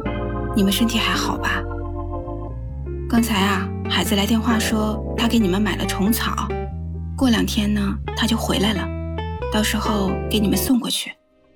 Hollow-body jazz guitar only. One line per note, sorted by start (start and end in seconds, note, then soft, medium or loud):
0.06 0.46 G#3 medium
0.06 0.46 D4 medium
1.14 1.34 G#3 medium
1.14 1.34 D4 medium
3.18 3.37 A3 medium
3.18 3.37 A4 medium
3.40 3.84 A3 medium
3.40 3.84 G4 medium
3.85 4.04 A3 medium
3.85 4.04 G4 medium
4.05 4.50 A3 medium
4.05 4.50 A4 medium
4.50 4.71 G3 medium
4.50 4.71 G4 medium
5.18 5.38 A3 medium
5.18 5.38 A4 medium
5.40 5.83 G3 medium
5.40 5.83 G4 medium
5.84 6.04 G3 medium
5.84 6.04 G4 medium
6.06 6.50 A3 medium
6.06 6.49 A4 medium
6.50 6.63 G3 medium
6.50 6.63 G4 medium
8.08 8.52 A4 medium
8.53 8.72 C4 medium
8.76 9.19 E4 medium
9.18 9.39 A4 medium
9.42 9.85 B4 medium
9.86 10.06 A4 medium
10.08 10.52 G4 medium
10.53 10.69 F#4 medium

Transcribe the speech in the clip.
你们身体还好吧？刚才啊，孩子来电话说他给你们买了虫草，过两天呢他就回来了，到时候给你们送过去。